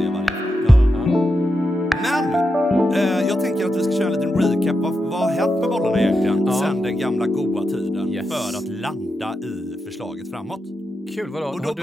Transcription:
Already playing: G3 B3 D4 E4 F#4
0.28 finger snap
0.69 kick
1.06 F3 C4
1.10 D4 E4
1.15 A4
1.92 A5, finger snap
2.13 G5
2.34 F5
2.54 D5
2.71 G3 B3
2.75 C4 E4
2.79 A4
4.35 F#3 A3
4.39 C#4 E4
4.44 G#4
5.21 E5
5.42 C#5
5.63 B4
5.84 A4
5.95 G3
5.99 B3
6.04 D4
6.08 E4
6.13 F#4

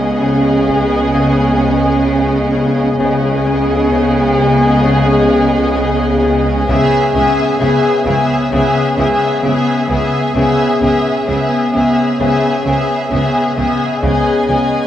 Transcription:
Already playing: C#2 C#3 B3 C#4 G#4 D#5
0.21 C#3
0.68 C#3, taiko
1.14 C#3
1.61 C#3
2.08 C#3
2.54 C#3
3.00 C#2 C#3 B3 G#4 D#5
3.46 C#4
3.92 C#3
4.39 C#3
4.84 C#3
5.30 C#3
5.76 C#3
6.23 C#3
6.68 C#2 C#3 B3 G#4 E5, taiko
7.14 C#2 C#3 B3 C#4 G#4 E5
7.60 C#2 C#3 B3 G#4 E5
8.05 C#2 C#3 B3 G#4 E5, taiko
8.51 C#2 C#3 B3 G#4 E5
8.96 C#2 C#3 B3 G#4 E5
9.43 C#2 C#3 B3 G#4 E5
9.88 C#2 C#3 B3 G#4 E5
10.35 C#2 C#3 B3 G#4 E5
10.82 C#2 C#3 B3 C#4 G#4 E5
11.27 C#2 C#3 B3 G#4 E5
11.73 C#2 C#3 B3 G#4 E5
12.19 C#2 C#3 B3 G#4 E5
12.65 C#2 C#3 B3 G#4 E5
13.10 C#2 C#3 B3 G#4 E5
13.57 C#2 C#3 B3 G#4 E5
14.02 C#2 C#3 B3 G#4 D#5 G#5, taiko
14.48 C#2 C#3 B3 C#4 G#4 D#5

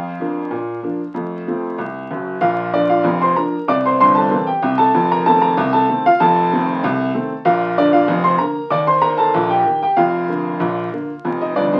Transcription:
Already playing: F2 F4 F5
0.20 F3 A#3 D4
0.51 A#2
0.83 F3 A#3 D4
1.14 F2 A3
1.47 F3 A3 C4
1.78 C2
2.11 F#1 F#2
2.41 A#1 A#2 F4 F5
2.74 F3 A#3 D4 D5
2.90 F4 F5
3.04 F1 F2
3.22 C5 C6
3.36 F3 A#3 D4 A#4 A#5
3.68 C2 C3 D5 D6
3.86 C5 C6
4.00 G1 G2 C5 C6
4.15 A4 A5
4.31 E3 A#3 C4
4.47 G4 G5
4.62 C2 C3
4.78 A4 A5
4.94 F1 F2
5.12 A#4 A#5
5.26 D#3 A3 C4 A4 A5
5.42 A#4 A#5
5.57 C2 C3
5.73 A4 A5
5.88 D#3 A3 C4
6.06 F4 F5
6.20 F1 F2 A4 A5
6.52 D#3 A3 C4
6.84 C2 C3
7.14 D#3 A3 C4
7.45 A#1 A#2 F4 F5
7.78 D3 A#3 D4 D5
7.93 F4 F5
8.08 F1 F2
8.24 C5 C6
8.38 D3 A#3 A#4 A#5
8.70 D#2 D#3 D5 D6
8.87 C5 C6
9.02 D#3 A#3 A#4 A#5
9.18 A4 A5
9.34 A#1 A#2
9.50 G4 G5
9.65 D#3 A#3
9.83 G4 G5
9.97 F1 F2 F4 F5
10.28 D3 A#3
10.60 A#1 A#2
10.92 D3 A#3
11.25 F1 F2
11.42 D#4 D#5
11.56 G1 G2 D4 D5
11.73 C4 C5

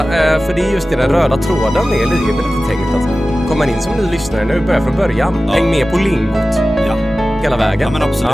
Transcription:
Already playing: A1 C#3 E3 G#3 A3 B3 C#4 E4 G#4 C#5 D#5 E5
0.00 C#4
0.19 G#1 E4 C#5
0.40 C#4
0.60 F#1 E4 B4
0.81 C#4
1.01 G#1 G#2 C#3 F#3 G#3 B3 C#4
1.22 B3
1.42 E4 B5
1.64 B3
1.84 E4 D#6
2.05 B3
2.23 G#1 E4 C#6
2.46 B3
2.66 G#2 B5
2.87 B3
3.07 F#3 G#3 C#4 E4 G#5
3.29 B3
3.48 F#1 E4
3.70 B3
3.89 G#1 E4
4.11 B3
4.30 A1 A3 E4
4.52 C#4
4.71 B3 C#4 E4 G#4
4.93 C#4
5.13 E4
5.34 C#4
5.53 A1 E4 C#5
5.75 C#4
5.95 A3
6.16 C#4
6.35 E4 E5
6.56 C#4 D#5
6.77 G#1 E4 C#5
6.98 C#4
7.18 F#1 E4 A4
7.39 C#4
7.59 G#1 G#2 C#3 B3 E4 E5
7.80 B3
8.00 F#3 G#3 C#4 E4 C#5
8.21 B3

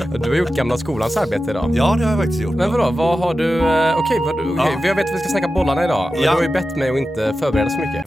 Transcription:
Already playing: D#2 C#4
0.21 A#4
0.49 C#4
1.06 A#4
1.34 C#4
1.62 D#2 A#3
2.18 F#4
2.47 A#3
3.03 F#4
3.32 A#3
3.59 D#2 C#4 A#5
4.16 A#4
4.44 C#4
4.72 G#5
5.00 A#4
5.28 C#4
5.56 D#2 C#4 F#5
6.12 A#4 D#5
6.41 C#4
6.97 A#4
7.25 C#4
7.53 D#2 C#4 G#5

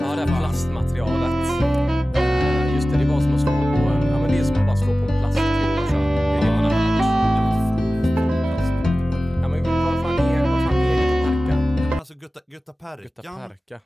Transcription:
Already playing: G2 B3 G4
0.00 D4
0.26 F1 F3
0.53 C4
0.80 F1
1.07 C4 E4
1.49 F4
1.60 C2 C4 D4
1.88 E4
2.14 C2 C4 F#4
2.40 D2 D3
2.68 C4
2.94 D2 D4
3.20 C4
3.47 E4 A4 C5
3.62 C4 A4
3.73 A1 A3 C4 F#4
3.88 F#3 D4
4.01 D4
4.29 F#1 C4
4.55 G1 G2
4.82 B3
5.09 G1 D4
5.35 B3 E4
5.63 G4
5.78 F4
5.89 D2 B3 D4
6.17 D4
6.42 A1 A3
6.59 D4
6.70 A3 E4
6.97 C4 G4
7.23 A1 E4
7.51 C4
7.78 G4
8.03 E2 C4
8.17 C4 A4
8.29 E4 C5
8.44 G3 E4
8.57 G1 C4
8.84 F1 F3
9.12 C4
9.37 F1
9.65 C4 E4
10.05 F4
10.17 C2 C4 D4
10.44 E4
10.70 C2 C4 F#4
10.97 D2 D3
11.24 C4
11.50 D2 D4
11.77 C4
11.91 E4 C5

